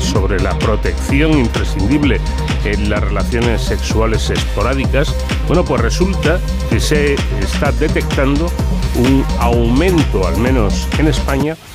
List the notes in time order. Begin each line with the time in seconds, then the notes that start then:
Already playing: C2 C3 C4 D#4 D#5
0.04 D#4, closed hi-hat, low conga
0.15 C3 A#4, kick, closed hi-hat
0.39 C2 C3, closed hi-hat, open hi-hat
0.51 D#3, closed hi-hat
0.62 C3, kick, snare, clap, closed hi-hat
0.74 snare
0.85 C2, closed hi-hat, open hi-hat
0.97 snare, closed hi-hat
1.09 C3, kick, closed hi-hat
1.21 D#3
1.32 C2 C3, closed hi-hat, open hi-hat
1.44 snare, closed hi-hat
1.55 kick, snare, clap, closed hi-hat
1.68 D#3
1.79 C2 G3, closed hi-hat, open hi-hat
1.91 C2, closed hi-hat
2.03 C3, kick, closed hi-hat
2.15 D#3, closed hi-hat
2.26 C2 C4, closed hi-hat, open hi-hat
2.38 D#3, closed hi-hat
2.49 C3, kick, snare, clap, closed hi-hat
2.62 D#3
2.73 C2 G3, closed hi-hat, open hi-hat
2.85 C3, snare, closed hi-hat
2.96 C3, kick, closed hi-hat
3.08 D#3, closed hi-hat
3.20 C2 C4, closed hi-hat, open hi-hat, low conga
3.32 closed hi-hat
3.43 kick, snare, clap, closed hi-hat
3.55 C3
3.67 C2 G3, closed hi-hat, open hi-hat
3.79 closed hi-hat
3.90 C3 C5, kick, closed hi-hat
4.14 C2 C3, closed hi-hat, open hi-hat
4.26 D#3, closed hi-hat
4.37 C3, kick, snare, clap, closed hi-hat
4.49 snare
4.61 C2, closed hi-hat, open hi-hat
4.73 snare, closed hi-hat
4.84 C3, kick, closed hi-hat
4.96 D#3
5.07 C2 C3, closed hi-hat, open hi-hat
5.19 snare, closed hi-hat
5.30 kick, snare, clap, closed hi-hat
5.43 D#3
5.54 C2 G3, closed hi-hat, open hi-hat
5.66 C2, closed hi-hat
5.78 C3, kick, closed hi-hat
5.90 D#3, closed hi-hat
6.01 C2 C4, closed hi-hat, open hi-hat, low conga
6.13 D#3, closed hi-hat
6.24 C3, kick, snare, clap, closed hi-hat
6.36 D#3
6.48 C2 G3, closed hi-hat, open hi-hat
6.60 C3, closed hi-hat
6.71 C3, kick, closed hi-hat
6.83 D#3, cross-stick, closed hi-hat
6.95 C2 C4, closed hi-hat, open hi-hat, low conga
7.07 cross-stick, closed hi-hat
7.18 kick, snare, clap, closed hi-hat
7.30 C3, snare
7.42 C2 G3, snare, closed hi-hat, open hi-hat
7.54 snare, clap, closed hi-hat, low conga
7.65 C3 C4 D#4 A#4, kick, closed hi-hat, crash, shaker
7.77 shaker
7.89 C2 C3, closed hi-hat, open hi-hat, low conga
8.01 D#3, closed hi-hat, shaker
8.12 C3, kick, snare, clap, closed hi-hat, shaker
8.23 snare, shaker
8.35 C2, snare, closed hi-hat, open hi-hat
8.47 snare, closed hi-hat, shaker
8.58 C3, kick, closed hi-hat, shaker
8.71 D#3, low conga, shaker
8.82 C2 C3, closed hi-hat, open hi-hat
8.94 snare, closed hi-hat, shaker
9.05 kick, snare, clap, closed hi-hat, shaker
9.17 D#3, shaker
9.29 C2 G3, snare, closed hi-hat, open hi-hat
9.41 C2, closed hi-hat, low conga, shaker
9.53 C3, kick, closed hi-hat, shaker
9.65 D#3, closed hi-hat, shaker
9.76 C2 C4, closed hi-hat, open hi-hat
9.88 D#3, closed hi-hat, shaker
9.99 C3, kick, snare, clap, closed hi-hat, shaker
10.12 D#3, shaker
10.23 C2 G3, closed hi-hat, open hi-hat
10.34 C3, snare, closed hi-hat, shaker
10.46 C3, kick, closed hi-hat, shaker
10.58 D#3, closed hi-hat, shaker
10.70 C2 C4, closed hi-hat, open hi-hat, low conga
10.82 closed hi-hat, shaker
10.93 kick, snare, clap, closed hi-hat, shaker
11.05 C3, shaker
11.17 C2 G3, snare, closed hi-hat, open hi-hat
11.28 closed hi-hat, shaker
11.40 C3, kick, closed hi-hat, shaker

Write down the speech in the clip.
sobre la protección imprescindible en las relaciones sexuales esporádicas, bueno, pues resulta que se está detectando un aumento, al menos en España,